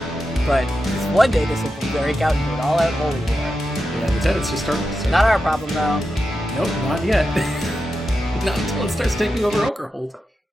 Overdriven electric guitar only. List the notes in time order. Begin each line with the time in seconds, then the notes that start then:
Already playing: E2
0.36 B2
0.84 G2
1.18 E2
1.33 A2
1.67 muted overdriven electric guitar stroke
1.82 C3
2.14 A2
2.31 D3
2.80 C3
3.11 A2
3.28 D3
3.77 E2
4.09 G2
4.25 D3
4.58 G2
5.05 A#2
5.20 E2
5.53 muted overdriven electric guitar stroke
5.69 G2
6.00 E2
6.17 A2
6.64 G2
6.96 E2
7.13 D3
7.60 E2
8.08 B2
8.55 G2
8.87 E2
9.05 B2
9.35 muted overdriven electric guitar stroke
9.51 D3